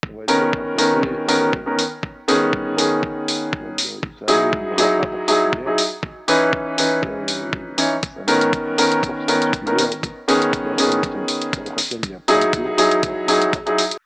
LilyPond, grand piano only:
\new Staff \with { instrumentName = "Grand piano" } { \time 4/4 \key b \major \tempo 4 = 120 r8 <dis b cis' ais'>4 <dis b cis' ais'>4 <dis b cis' ais'>8 r16 <dis b cis' ais'>16 r8 | r8 <dis b cis' gis'>4 <dis b cis' gis'>2 r8 | r8 <fis dis' e' gis'>4 <fis dis' e' gis'>4 <fis dis' e' gis'>8 r16 <fis dis' e' gis'>16 r8 | r8 <e cis' dis' b'>4 <e cis' dis' b'>2 <e cis' dis' cis''>16 r16 |
r8 <dis b cis' ais'>4 <dis b cis' ais'>4 <dis b cis' ais'>8 r16 <dis b cis' ais'>16 r8 | r8 <dis b cis' gis'>4 <dis b cis' gis'>2 r8 | r8 <fis dis' e' gis'>4 <fis dis' e' gis'>4 <fis dis' e' gis'>8 r16 <fis dis' e' gis'>16 r8 | }